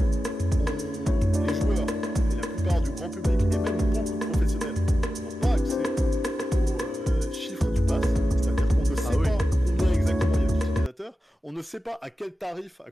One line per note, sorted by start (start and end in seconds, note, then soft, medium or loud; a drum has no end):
0.00 1.06 A3 medium
0.00 1.08 C#4 medium
0.00 1.07 E4 medium
0.00 1.08 G#4 medium
0.00 1.08 B4 medium
0.00 1.08 C#5 medium
0.12 shaker medium
0.25 cross-stick medium
0.25 shaker medium
0.40 mid tom medium
0.40 shaker medium
0.52 kick medium
0.52 shaker medium
0.67 cross-stick loud
0.67 shaker medium
0.79 shaker medium
0.94 shaker soft
1.06 1.28 A3 medium
1.06 1.29 D4 medium
1.06 1.29 E4 medium
1.06 1.29 F#4 medium
1.06 1.30 C#5 medium
1.06 kick loud
1.06 shaker medium
1.21 mid tom loud
1.21 shaker medium
1.33 2.21 A3 medium
1.33 2.21 D4 medium
1.33 2.22 E4 medium
1.33 2.22 F#4 medium
1.33 2.22 D5 medium
1.33 shaker medium
1.48 cross-stick loud
1.48 shaker medium
1.61 kick medium
1.61 shaker medium
1.76 shaker medium
1.88 cross-stick loud
1.88 shaker medium
2.03 cross-stick medium
2.03 shaker medium
2.15 kick loud
2.15 shaker medium
2.30 shaker medium
2.43 cross-stick medium
2.43 shaker medium
2.58 mid tom medium
2.58 shaker medium
2.70 kick medium
2.70 shaker medium
2.85 shaker medium
2.97 shaker medium
3.12 shaker medium
3.24 3.47 A3 medium
3.24 3.47 D4 medium
3.24 3.47 F#4 medium
3.24 3.48 G4 medium
3.24 3.48 B4 medium
3.24 kick loud
3.24 shaker medium
3.39 mid tom loud
3.39 shaker medium
3.51 4.39 A3 medium
3.51 4.40 D4 medium
3.51 4.40 F#4 medium
3.51 4.40 G4 medium
3.51 4.41 D5 medium
3.51 shaker loud
3.67 cross-stick loud
3.67 shaker medium
3.79 kick medium
3.79 shaker medium
3.94 shaker medium
4.06 shaker medium
4.21 cross-stick medium
4.21 shaker medium
4.34 kick loud
4.34 shaker medium
4.49 shaker medium
4.61 cross-stick medium
4.61 shaker medium
4.76 mid tom medium
4.76 shaker medium
4.88 kick medium
4.88 shaker medium
5.03 cross-stick loud
5.03 shaker medium
5.15 shaker medium
5.30 shaker soft
5.42 5.65 C4 medium
5.42 5.65 D4 medium
5.42 5.65 E4 medium
5.42 5.66 G4 medium
5.42 5.66 B4 medium
5.42 kick loud
5.42 shaker medium
5.58 shaker medium
5.69 6.57 C4 medium
5.69 6.58 D4 medium
5.69 6.58 E4 medium
5.69 6.58 G4 medium
5.69 6.59 C5 medium
5.69 shaker loud
5.85 cross-stick loud
5.85 shaker medium
5.97 kick medium
5.97 shaker medium
6.12 shaker medium
6.24 cross-stick loud
6.24 shaker medium
6.39 cross-stick medium
6.39 shaker medium
6.52 kick loud
6.52 shaker medium
6.67 shaker medium
6.79 cross-stick medium
6.79 shaker medium
6.94 shaker medium
7.06 kick medium
7.06 shaker medium
7.21 shaker medium
7.34 shaker medium
7.49 shaker medium
7.60 8.01 A1 loud
7.60 7.83 A3 medium
7.60 7.83 C#4 medium
7.60 7.84 E4 medium
7.60 7.84 G#4 medium
7.60 7.84 B4 loud
7.60 kick loud
7.60 shaker medium
7.76 mid tom loud
7.76 shaker medium
7.87 8.76 A3 medium
7.87 8.76 C#4 medium
7.87 8.76 E4 medium
7.87 8.77 G#4 medium
7.87 7.96 B4 medium
7.87 shaker loud
7.96 8.80 C#5 medium
8.03 8.29 A1 medium
8.03 cross-stick loud
8.03 shaker medium
8.16 kick medium
8.16 shaker medium
8.31 8.56 B1 medium
8.31 shaker medium
8.43 shaker medium
8.58 8.69 G#1 medium
8.58 cross-stick medium
8.58 shaker medium
8.70 9.10 B1 loud
8.70 kick loud
8.70 shaker medium
8.85 shaker medium
8.97 cross-stick medium
8.97 shaker medium
9.12 9.24 A1 loud
9.12 mid tom medium
9.12 shaker soft
9.24 kick medium
9.24 shaker medium
9.40 9.51 C#2 medium
9.40 cross-stick loud
9.40 shaker medium
9.52 9.78 B1 loud
9.52 shaker medium
9.67 shaker medium
9.78 10.19 D2 loud
9.78 10.01 A3 medium
9.78 10.01 D4 medium
9.78 10.02 E4 medium
9.78 10.02 F#4 medium
9.78 10.02 C#5 medium
9.78 kick loud
9.78 shaker medium
9.94 mid tom loud
9.94 shaker medium
10.06 10.86 A3 medium
10.06 10.86 D4 medium
10.06 10.86 E4 medium
10.06 10.86 F#4 medium
10.06 10.86 C#5 medium
10.06 shaker loud
10.21 10.47 D2 loud
10.21 cross-stick loud
10.21 shaker medium
10.34 kick medium
10.34 shaker medium
10.49 10.74 D2 medium
10.49 shaker medium
10.61 cross-stick loud
10.61 shaker medium
10.76 10.86 C#2 medium
10.76 cross-stick medium
10.76 shaker medium